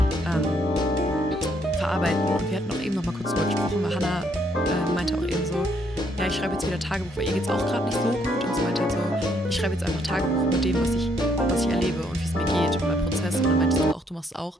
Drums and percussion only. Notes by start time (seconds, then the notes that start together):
0.11 kick, snare, hi-hat pedal, ride
0.32 ride
0.43 kick, ride
0.76 kick, snare, hi-hat pedal, ride
0.97 ride
1.09 kick
1.41 kick, snare, hi-hat pedal, ride
1.62 ride
1.73 kick, ride
2.06 kick, snare, hi-hat pedal, ride
2.27 ride
2.39 kick, ride
2.71 kick, snare, hi-hat pedal, ride
2.92 ride
3.04 kick, ride
3.36 kick, snare, hi-hat pedal, ride
3.56 ride
3.69 kick
4.00 kick, snare, hi-hat pedal, ride
4.21 ride
4.33 kick, ride
4.66 kick, snare, hi-hat pedal, ride
4.86 snare, ride
4.99 kick, ride
5.31 kick, snare, hi-hat pedal, ride
5.52 ride
5.65 kick, ride
5.97 kick, snare, hi-hat pedal, ride
6.18 ride
6.29 kick, ride
6.62 kick, snare, hi-hat pedal, ride
6.94 kick, ride
7.26 kick, snare, hi-hat pedal, ride
7.47 ride
7.59 kick, ride
7.91 kick, snare, hi-hat pedal, ride
8.12 ride
8.24 kick, ride
8.45 snare
8.57 kick, snare, hi-hat pedal, ride
8.78 ride
8.89 kick, ride
9.21 kick, snare, hi-hat pedal, ride
9.54 kick, ride
9.87 kick, snare, hi-hat pedal, ride
10.08 ride
10.19 kick, ride
10.52 kick, snare, hi-hat pedal, ride
10.73 snare, ride
10.85 kick, ride
11.17 kick, snare, hi-hat pedal, ride
11.37 ride
11.49 kick, ride
11.70 ride
11.82 kick, snare, hi-hat pedal, ride
12.03 ride
12.15 kick, ride
12.47 kick, snare, hi-hat pedal, ride
12.68 ride
12.79 kick, ride
13.11 kick, snare, hi-hat pedal, ride
13.32 snare, ride
13.43 kick, ride
13.76 kick, snare, hi-hat pedal, ride